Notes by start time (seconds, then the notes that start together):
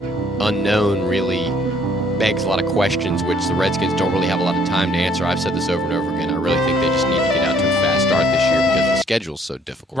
Already playing: C2 E3 B4
0.00 E4
0.17 G2
0.38 B3
0.55 E4
0.73 C5
0.91 E4
1.10 B3
1.27 E4
1.46 C2
1.65 B3
1.83 G2
2.00 B3
2.18 E4
2.36 C5
2.55 E4
2.73 B3
2.91 E4
3.09 F2 F3 A4
3.27 D4
3.45 C3
3.64 A3
3.82 D4
4.02 C5
4.20 D4
4.38 A3
4.56 D4
4.77 F2
4.96 A3
5.14 C3
5.34 A3
5.53 D4
5.71 C5
5.90 D4
6.10 A3
6.29 D4
6.47 C2 G4 C5
6.66 C4
6.76 E4
6.83 B4
7.02 G3
7.18 B4 E5
7.30 D5
7.38 C4
7.45 E5
7.57 G2 D4 D5
7.76 C4
7.94 G3
8.12 C2 C4 E5
8.32 C4
8.51 B4
8.69 G3 E4
8.86 B4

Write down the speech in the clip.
unknown really begs a lot of questions, which the Redskins don't really have a lot of time to answer. I've said this over and over again. I really think they just need to get out to a fast start this year because the schedule's so difficult.